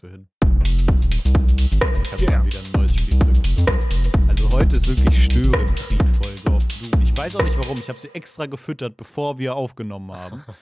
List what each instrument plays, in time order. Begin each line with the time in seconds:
0.42 analog synth bass F1, kick
0.65 closed hi-hat, ride
0.79 cabasa
0.88 kick
1.02 analog synth bass D#1, cabasa
1.12 closed hi-hat, ride
1.25 analog synth bass C2, cabasa
1.35 kick
1.48 cabasa
1.58 closed hi-hat, ride
1.72 analog synth bass G#1, cabasa
1.81 kick, cross-stick
1.95 analog synth bass F1, cabasa
2.05 closed hi-hat, ride
2.18 analog synth bass F1, cabasa
2.28 kick
2.51 closed hi-hat, ride
2.65 cabasa
2.74 kick
2.88 analog synth bass D#1, cabasa
2.98 closed hi-hat, ride
3.11 analog synth bass C2, cabasa
3.21 kick
3.35 cabasa
3.44 analog synth bass F1, closed hi-hat, ride
3.58 analog synth bass F2, cabasa
3.67 analog synth bass C2, kick, cross-stick, ride
3.81 cabasa
3.91 analog synth bass F1, closed hi-hat, ride
4.04 cabasa
4.14 analog synth bass F1, kick
4.37 closed hi-hat, ride
4.51 cabasa
4.60 kick
4.74 analog synth bass D#1, cabasa
4.84 closed hi-hat, ride
4.97 analog synth bass C2, cabasa
5.07 kick
5.21 cabasa
5.30 closed hi-hat, ride
5.44 analog synth bass G#1, cabasa
5.53 kick, cross-stick
5.67 analog synth bass F1, cabasa
5.77 closed hi-hat, ride
5.90 analog synth bass F1, cabasa
6.00 kick
6.14 cabasa
6.23 closed hi-hat, ride
6.37 cabasa
6.46 kick
6.60 cabasa
6.70 closed hi-hat, ride
6.83 cabasa
6.93 kick
7.07 cabasa
7.16 closed hi-hat, ride
7.30 cabasa
7.39 kick, cross-stick, ride
7.53 cabasa
7.63 closed hi-hat, ride
7.76 cabasa